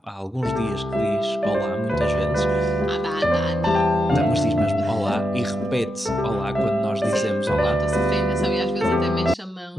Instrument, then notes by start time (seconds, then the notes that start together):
grand piano
0.43 C2 A4
0.55 G4
0.93 G3 E4 G4 E5
1.43 G3 E4 G4 D5
1.54 C5
1.89 D2 B4
2.01 D5
2.34 G3 F4 G4 B4
2.80 G3 F4 G4
3.22 E2 D5
3.31 C5
3.64 G3 E4 G4 A5
3.75 G5
4.10 F2 D3 D4 A4 F5
4.21 E5
4.58 G2 E5
5.06 G3 B3 G4 D5
5.61 G3 B3 G4
6.05 C2 A4
6.18 G4
6.55 G3 C4 G4 E5
7.02 G3 C4 G4 D5
7.13 C5
7.47 D2 B4
7.58 D5
7.93 G3 B3 F4 B4
8.41 G3 B3 F4
8.81 E2 G3 C4 E4 A4
8.92 G4
9.26 F2 F3 D4 A4 E5